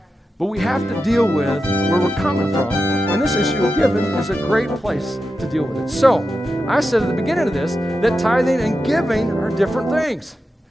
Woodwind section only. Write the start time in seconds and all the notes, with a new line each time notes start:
0.57 C4 E5
2.72 B3 F5
4.85 E4 C5
5.93 G4 B4
7.00 G4 B4
7.54 G4 B4
9.14 G4 C5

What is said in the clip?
But we have to deal with where we're coming from, and this issue of giving is a great place to deal with it. So, I said at the beginning of this that tithing and giving are different things.